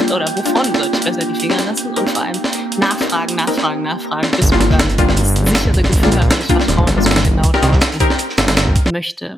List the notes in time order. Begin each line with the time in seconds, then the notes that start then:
Already playing: A#3 D4 F4 G4 G5
0.08 closed hi-hat
0.27 closed hi-hat
0.37 closed hi-hat
0.45 G3 A#3 D4 F4, closed hi-hat
0.56 snare
0.64 closed hi-hat
0.74 snare
0.83 closed hi-hat
0.93 G3 A#3 D4 F4, snare
1.02 closed hi-hat
1.21 closed hi-hat
1.40 A#3 C4 D#4, closed hi-hat
1.50 C4 D#4 G4 A#4, snare
1.59 snare, closed hi-hat
1.77 closed hi-hat
1.96 C4 D#4 G4 A#4, closed hi-hat
2.07 snare
2.15 closed hi-hat
2.34 closed hi-hat
2.44 snare
2.53 closed hi-hat
2.72 closed hi-hat
2.82 snare
2.91 closed hi-hat
3.01 C4 D#4 G4 A#4, snare
3.10 closed hi-hat
3.29 closed hi-hat
3.39 closed hi-hat
3.47 C4 D#4 G4 A#4, closed hi-hat
3.58 snare
4.23 snare
4.33 snare
4.42 G1, kick, closed hi-hat, shaker
4.52 G3 A#3 D4 F4, snare
4.61 snare, closed hi-hat, shaker
4.71 kick, snare
4.79 snare, closed hi-hat, shaker
4.89 closed hi-hat
4.98 G3 A#3 D4 F4, kick, closed hi-hat, shaker
5.09 snare
5.17 closed hi-hat, shaker
5.36 closed hi-hat, shaker
5.46 snare
5.54 snare, closed hi-hat, shaker
5.65 kick
5.74 kick, closed hi-hat, shaker
5.84 snare
5.92 kick, closed hi-hat, shaker
6.03 G3 A#3 D4 F4, snare, closed hi-hat
6.12 A#1, closed hi-hat, shaker
6.22 kick, closed hi-hat
6.31 snare, closed hi-hat, shaker
6.40 snare, closed hi-hat
6.49 G3 A#3 D4 F4, kick, closed hi-hat, shaker
6.60 snare
6.68 D1, snare, closed hi-hat, shaker
6.78 kick
6.87 G1, snare, closed hi-hat, shaker
6.97 G3 A#3 D4 F4
7.06 snare, closed hi-hat, shaker
7.11 snare, closed hi-hat
7.16 snare, closed hi-hat
7.24 kick, closed hi-hat, shaker
7.44 kick, closed hi-hat, shaker
7.54 C4 D#4 G4 A#4, snare
7.62 C2, snare, closed hi-hat, shaker
7.72 kick, snare
7.81 snare, closed hi-hat, shaker
7.92 closed hi-hat
8.00 C4 D#4 G4 A#4, kick, closed hi-hat, shaker
8.10 snare
8.19 closed hi-hat, shaker
8.29 snare
8.38 G1, snare, closed hi-hat, shaker
8.48 snare, closed hi-hat
8.57 snare, closed hi-hat, shaker
8.67 kick
8.76 kick, closed hi-hat, shaker
8.86 snare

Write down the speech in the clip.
oder wovon sollte ich besser die Finger lassen und vor allem nachfragen, nachfragen, nachfragen, bis man dann das sichere Gefühl hat und das Vertrauen, dass man genau dorthin möchte